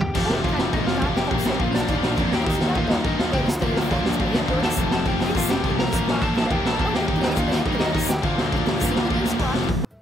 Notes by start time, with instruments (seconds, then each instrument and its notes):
0.01 picked electric bass E2, lead electric guitar G4 G5, floor tom
0.14 picked electric bass F1, overdriven electric guitar F2 C3 F3, kick, crash
0.29 picked electric bass F1, snare
0.43 picked electric bass F1, overdriven electric guitar F2 C3 F3, lead electric guitar F4 F5, kick, crash
0.59 snare
0.72 picked electric bass A#1, overdriven electric guitar F2 C3 F3, lead electric guitar D#4 D#5, kick, crash
0.87 picked electric bass F1, lead electric guitar F4 F5, snare
1.01 picked electric bass F1, overdriven electric guitar F2 C3 F3, kick, crash
1.17 lead electric guitar G4 G5, snare
1.30 picked electric bass A#1, overdriven electric guitar A#2 F3 A#3, kick, crash
1.45 picked electric bass A#1, snare
1.59 picked electric bass A#1, overdriven electric guitar A#2 F3 A#3, lead electric guitar F4 F5, kick, crash
1.74 lead electric guitar D4 D5, snare
1.88 picked electric bass D#2, overdriven electric guitar A#2 F3 A#3, kick, crash
2.03 picked electric bass A#1, snare
2.16 picked electric bass F2, overdriven electric guitar A#2 F3 A#3, kick, crash
2.32 picked electric bass D#2, lead electric guitar G4 G5, snare
2.46 picked electric bass D#2, overdriven electric guitar D#3 A#3 D#4, kick, crash
2.61 picked electric bass D#2, snare
2.74 picked electric bass D#2, overdriven electric guitar D#3 A#3 D#4, lead electric guitar F4 F5, kick, crash
2.90 snare
3.03 picked electric bass G2, overdriven electric guitar D#3 A#3 D#4, lead electric guitar D#4 D#5, kick, crash
3.19 picked electric bass D#2, lead electric guitar F4 F5, snare
3.32 picked electric bass C#2, overdriven electric guitar D#3 A#3 D#4, lead electric guitar G4 G5, kick, crash
3.48 picked electric bass D2, lead electric guitar F4 F5, snare
3.61 picked electric bass D2, overdriven electric guitar A#2 F3 A#3, kick, crash
3.77 picked electric bass D2, snare
3.90 picked electric bass D2, overdriven electric guitar A#2 F3 A#3, lead electric guitar F4 F5, kick, crash
4.05 lead electric guitar D4 D5, snare
4.18 picked electric bass G2, overdriven electric guitar A#2 F3 A#3, kick, crash
4.34 picked electric bass D2, snare
4.47 picked electric bass D#2, overdriven electric guitar A#2 F3 A#3, kick, crash
4.62 lead electric guitar A4 A5, snare
4.77 picked electric bass F1, overdriven electric guitar F2 C3 F3, kick, crash
4.91 picked electric bass F1, lead electric guitar A4 A5, snare
5.05 picked electric bass F1, overdriven electric guitar F2 C3 F3, lead electric guitar G4 G5, kick, crash
5.20 snare
5.34 picked electric bass A#1, overdriven electric guitar F2 C3 F3, lead electric guitar F4 F5, kick, crash
5.49 picked electric bass F1, lead electric guitar G4 G5, snare
5.62 picked electric bass C2, overdriven electric guitar F2 C3 F3, kick, crash
5.79 lead electric guitar A#4 A#5, snare
5.92 picked electric bass A#1, overdriven electric guitar A#2 F3 A#3, kick, crash
6.07 picked electric bass A#1, snare
6.21 picked electric bass A#1, overdriven electric guitar A#2 F3 A#3, lead electric guitar A4 A5, kick, crash
6.37 lead electric guitar A4 A5, snare
6.47 overdriven electric guitar A#2 F3 A#3, lead electric guitar F5, kick
6.51 picked electric bass D#2, lead electric guitar G4 G5, crash
6.65 picked electric bass A#1, lead electric guitar A4 A5, snare
6.78 picked electric bass A#1, overdriven electric guitar A#2 F3 A#3, lead electric guitar A4 A5, kick, crash
6.93 picked electric bass D#2, lead electric guitar G4 G5, snare
7.08 picked electric bass D#2, overdriven electric guitar D#3 A#3 D#4, kick, crash
7.22 picked electric bass D#2, snare
7.35 picked electric bass D#2, overdriven electric guitar D#3 A#3 D#4, lead electric guitar F4 F5, kick, crash
7.51 snare
7.65 picked electric bass G2, overdriven electric guitar D#3 A#3 D#4, lead electric guitar D#4 D#5, kick, crash
7.80 picked electric bass D#2, lead electric guitar D#4 D#5, snare
7.93 picked electric bass D#2, overdriven electric guitar D#3 A#3 D#4, lead electric guitar D#4 D#5, kick, crash
8.09 picked electric bass D2, lead electric guitar G4 G5, snare
8.22 picked electric bass D2, overdriven electric guitar A#2 F3 A#3, lead electric guitar F4 F5, kick, crash
8.38 picked electric bass D2, snare
8.52 picked electric bass D2, overdriven electric guitar A#2 F3 A#3, kick, crash
8.67 snare
8.81 picked electric bass G2, overdriven electric guitar A#2 F3 A#3, kick, crash
8.96 picked electric bass D2, snare
9.10 picked electric bass D2, overdriven electric guitar A#2 F3 A#3, kick, crash
9.25 snare
9.39 picked electric bass F1, overdriven electric guitar F2 C3 F3, kick, open hi-hat
9.54 picked electric bass F1, snare
9.68 picked electric bass F1, overdriven electric guitar F2 C3, kick, open hi-hat